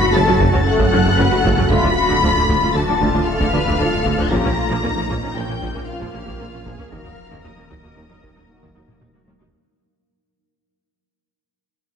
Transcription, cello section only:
Already playing: F#4
0.14 A4
0.40 F#4
0.66 A4
1.19 B4
1.45 A4
1.71 F4
1.97 F#4
2.23 F4
2.49 F4
2.75 F#4
3.01 F4
3.28 A4
3.53 B4
3.80 A4
4.32 G4
4.58 F4
4.85 D#4
5.37 C#4
5.63 D#4
5.89 F4
6.15 G4
6.41 F4
6.67 G#4
6.93 A#4

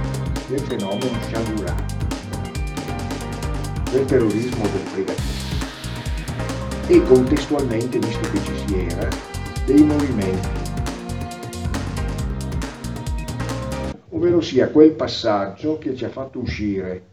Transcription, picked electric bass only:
Already playing: C2
0.26 A#1
0.58 A#1
1.14 A#1
1.35 C2
1.67 G1
2.01 F1
2.33 F1
2.89 F1
3.11 G1
3.43 G1
3.76 F1
4.09 F1
4.52 G1
5.18 C2
5.52 A#1
5.84 A#1
6.39 A#1
6.61 C2
6.93 C2
7.27 A#1
7.59 A#1
8.14 A#1
8.36 C2
8.68 G1
9.02 F1
9.34 F1
9.89 F1
10.11 G1
10.43 G1
10.77 F1
11.09 F1
11.65 F1
11.87 G1
12.19 C2
12.53 A#1
12.84 A#1
13.39 A#1
13.61 C2

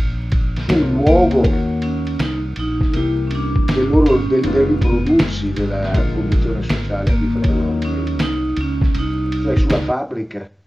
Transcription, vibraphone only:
1.09 A#3
1.83 C#4
2.22 D#4
2.59 D#4
2.97 E4
3.27 C#4
3.35 D4
4.10 C#4
4.84 B3
5.09 G#3
7.09 A#3
7.85 C#4
8.22 D#4
8.61 C#4
8.99 D#4

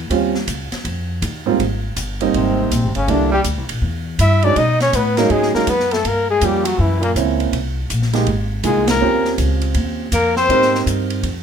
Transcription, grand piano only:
0.10 G3 C4 C#4 F4
1.46 G#2 G3 A#3 C4 F4
2.21 G3 A#3 C4 D#4
3.08 G3 A#3 D4 E4
4.43 F#3 G#3 C#4 D#4
5.17 F#3 G#3 C#4 D#4
5.54 F#3 G#3 C#4 D#4
6.42 G3 A#3 C#4 F4
7.16 A#3 C4 C#4 E4
8.13 G#3 A#3 D#4 G4
8.64 G#3 A#3 D#4 F4
9.01 C4 C#4 F4 G4
10.50 C4 D#4 G4 A#4

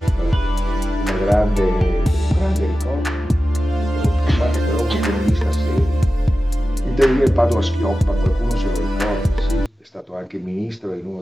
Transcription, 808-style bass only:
0.08 E1
0.33 E1
1.32 E1
1.81 E1
2.06 D2
2.31 D2
3.30 D2
4.04 D2
4.29 D2
5.28 D2
5.78 D2
6.03 E1
6.28 E1
7.27 E2
8.01 E1
8.26 E1
9.25 E1

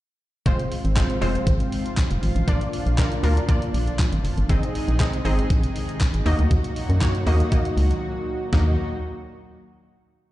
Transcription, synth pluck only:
0.46 G#3 C4 F4 C5
0.96 G#3 C4 F4 C5
1.21 G#3 C4 F4 C5
2.48 A#3 D4 F4 D5
2.98 A#3 D4 F4 A#4
3.23 A#3 D4 F4 A#4
3.48 A#3 D4 F4 D5
4.49 C4 D#4 G#4 D#5
5.00 C4 D#4 G#4 D#5
5.25 C4 D#4 G#4 D#5
6.26 A#3 D#4 F#4 D#5
7.01 A#3 D#4 F#4 C#5
7.26 A#3 D#4 F#4 D#5
7.52 A#3 D#4 F#4 D#5
8.53 A#3 D#4 F#4 D#5

